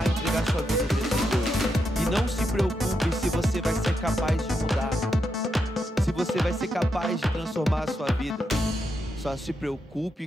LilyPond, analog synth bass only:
\new Staff \with { instrumentName = "Analog synth bass" } { \clef bass \time 4/4 \key c \major \tempo 4 = 142 r8 a,,16 a,,16 r8 a,,16 a,,16 r8 a,,16 a,,16 r8 g,,16 a,,16 | r8 a,,16 a,,16 r8 a,,16 a,,16 r8 a,,16 g,,16 r8 a,,16 a,,16 | r8 a,,16 a,,16 r8 a,,16 a,,16 r8 a,,16 a,,16 r8 a,,16 a,16 | r1 |
r1 | a,,8 r2. r8 | }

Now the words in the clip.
a entregar sua vida a Jesus hoje. E não se preocupe se você vai ser capaz de mudar se você vai ser capaz de transformar a sua vida. Só se preocupe